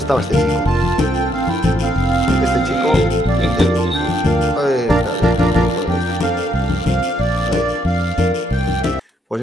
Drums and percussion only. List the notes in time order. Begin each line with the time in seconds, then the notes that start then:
0.00 high conga, long guiro
0.17 high conga
0.33 high conga, low conga, short guiro
0.49 short guiro
0.66 high conga, long guiro
0.83 high conga
0.98 high conga, short guiro
1.14 short guiro
1.30 high conga, long guiro
1.47 high conga
1.63 high conga, short guiro
1.79 short guiro
1.96 high conga, long guiro
2.28 high conga, short guiro
2.45 short guiro
2.61 high conga, long guiro
2.94 high conga, low conga, short guiro
3.10 short guiro
3.26 high conga, long guiro
3.43 high conga
3.58 high conga, short guiro
3.75 short guiro
3.92 high conga, long guiro
4.08 high conga
4.24 high conga, short guiro
4.41 short guiro
4.90 high conga, long guiro
5.23 high conga
5.39 high conga, long guiro
5.55 high conga, long guiro
5.89 high conga
6.20 high conga, short guiro
6.37 short guiro
6.53 high conga, long guiro
6.70 high conga
6.86 high conga, short guiro
7.03 short guiro
7.19 high conga, long guiro
7.52 high conga, short guiro
7.68 short guiro
7.85 high conga, long guiro
8.18 high conga, short guiro
8.34 short guiro
8.50 high conga, long guiro
8.68 high conga
8.84 high conga, short guiro